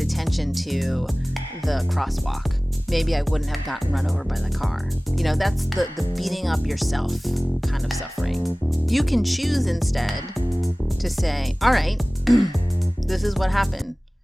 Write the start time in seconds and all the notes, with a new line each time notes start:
Already playing: D#1
0.00 shaker
0.15 open hi-hat, shaker
0.27 F1, kick, open hi-hat, shaker
0.54 shaker
0.70 F1, open hi-hat, shaker
0.82 open hi-hat, shaker
1.09 F1, kick, shaker
1.25 open hi-hat, shaker
1.36 finger snap, open hi-hat, shaker
1.63 F2, kick, shaker
1.80 open hi-hat, shaker
1.91 open hi-hat, shaker
2.06 D#1
2.18 kick, shaker
2.34 open hi-hat, shaker
2.45 F1, kick, open hi-hat, shaker
2.73 shaker
2.88 F1, open hi-hat, shaker
3.00 open hi-hat, shaker
3.27 F1, kick, shaker
3.43 open hi-hat, shaker
3.55 finger snap, open hi-hat, shaker
3.82 F2, kick, shaker
3.97 open hi-hat, shaker
4.09 open hi-hat, shaker
4.25 D#1
4.36 shaker
4.52 open hi-hat, shaker
4.63 F1, kick, open hi-hat, shaker
4.79 open hi-hat
4.91 shaker
5.06 F1, open hi-hat, shaker
5.18 open hi-hat, shaker
5.34 open hi-hat
5.45 F1, kick, shaker
5.61 open hi-hat, shaker
5.72 finger snap, open hi-hat, shaker
6.00 F2, kick, shaker
6.15 open hi-hat, shaker
6.27 open hi-hat, shaker
6.42 D#1
6.54 kick, shaker
6.70 open hi-hat, shaker
6.81 F1, kick, open hi-hat, shaker
7.09 shaker
7.24 F1, open hi-hat, shaker
7.36 open hi-hat, shaker
7.63 F1, kick, shaker
7.80 open hi-hat, shaker
7.91 finger snap, open hi-hat, shaker
8.18 F2, kick, shaker
8.34 open hi-hat, shaker
8.45 open hi-hat, shaker
8.61 D#1
8.73 shaker
8.88 open hi-hat, shaker
9.00 F1, kick, open hi-hat, shaker
9.27 shaker
9.43 F1, open hi-hat, shaker
9.54 open hi-hat, shaker
9.82 F1, kick, shaker
9.98 open hi-hat, shaker
10.09 finger snap, open hi-hat, shaker
10.36 F2, kick, shaker
10.52 open hi-hat, shaker
10.63 open hi-hat, shaker
10.79 D#1
10.91 kick, shaker
11.06 open hi-hat, shaker
11.18 F1, kick, open hi-hat, shaker
11.45 shaker
11.61 F1, open hi-hat, shaker
11.73 open hi-hat, shaker
12.00 F1, kick, shaker
12.15 open hi-hat, shaker
12.27 finger snap, open hi-hat, shaker
12.54 F2, kick, shaker
12.70 open hi-hat, shaker
12.82 open hi-hat, shaker
12.97 D#1
13.09 shaker
13.25 open hi-hat, shaker
13.36 F1, kick, open hi-hat, shaker
13.52 open hi-hat
13.63 shaker